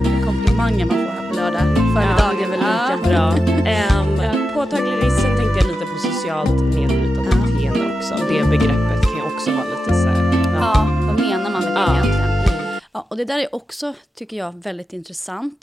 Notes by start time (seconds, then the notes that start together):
Already playing: C2 G3 C4 E4 A#4 A#5
0.04 A#3 E4 G4, closed hi-hat
0.30 closed hi-hat
0.47 A#1 A#3, kick, cross-stick, closed hi-hat
0.73 closed hi-hat
0.90 A#3 E4 G4 E5, closed hi-hat
1.16 closed hi-hat
1.30 A3 D4 A4 C#5 A5, closed hi-hat
1.34 F4 C5 D5
1.58 D2 D4, closed hi-hat
1.75 A1 A3 C4 F4 A4 C5, closed hi-hat
2.02 closed hi-hat
2.18 kick, cross-stick, closed hi-hat
2.45 closed hi-hat
2.61 C4 F4 A4, open hi-hat
2.87 closed hi-hat
3.02 F2 A3 F4 A4 E5 A5, closed hi-hat
3.07 C5
3.30 closed hi-hat
3.47 C4 E4 A4, closed hi-hat
3.72 closed hi-hat
3.90 D2 D4, kick, cross-stick, closed hi-hat
4.16 closed hi-hat
4.33 C4 E4 A4 E5, closed hi-hat
4.72 G3 D4 F4 B4 B5, closed hi-hat
4.78 B4 D5
5.01 C2 C4, closed hi-hat
5.17 G1 G3 B3 F4 G4, closed hi-hat
5.44 closed hi-hat
5.61 B4, kick, cross-stick, closed hi-hat
5.87 closed hi-hat
6.04 B3 F4 G4, open hi-hat
6.29 closed hi-hat
6.43 C2 G3 C4 A#4 A#5, closed hi-hat
6.48 E4 A#4
6.72 closed hi-hat
6.89 A#3 E4 G4, closed hi-hat
7.31 A#1 A#3, kick, cross-stick, closed hi-hat
7.58 closed hi-hat
7.71 D#5, closed hi-hat
7.75 A#3 E4 G4 E5
8.14 A3 D4 F4 A4 A5, closed hi-hat
8.20 C5 D5
8.43 D2 D4, closed hi-hat
8.60 A1 A3 C4 F4 A4, cross-stick, closed hi-hat
9.03 C5, kick, cross-stick, closed hi-hat
9.29 closed hi-hat
9.46 C4 F4 A4 D5, open hi-hat
9.86 F2 A3 C4 F4 F5, closed hi-hat
9.90 F4 C5 D5
10.15 closed hi-hat
10.32 C4 E4 A4, closed hi-hat
10.58 C5, closed hi-hat
10.74 D2 D4, kick, cross-stick, closed hi-hat
11.02 closed hi-hat
11.18 C4 E4 A4 F5, closed hi-hat
11.44 closed hi-hat
11.57 G3 D4 A4 A5, closed hi-hat
11.62 F4 B4
11.86 C2 C4, closed hi-hat
12.03 G1 G3 B3 F4 G4, closed hi-hat
12.46 kick, cross-stick, closed hi-hat
12.73 closed hi-hat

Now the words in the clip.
Vilka komplimanger man får här på lördag förmiddagen. Ja, det är väl lika bra. Um, ja. Påtaglig risk, sen tänkte jag lite på socialt nedbrytande ja. beteende också. Mm. Det begreppet kan ju också vara lite så här. Va? Ja, vad menar man med det egentligen? Mm. Ja, och det där är också, tycker jag, väldigt intressant.